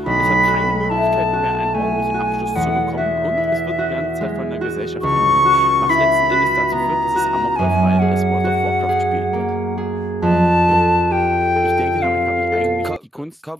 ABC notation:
X:1
M:3/4
L:1/8
Q:1/4=71
K:Em
V:1 name="Flute"
b2 a2 ^g2 | f e4 z | [K:Flyd] ^c'2 b2 _b2 | ^g ^f4 z |
a2 g2 f2 |]
V:2 name="Harp"
[B,,,A,EF] F E F A, F | E,, F E F ^G, F | [K:Flyd] ^C,, ^F E F B, F | ^F,, ^G ^F G ^A, G |
F,, A G A C A |]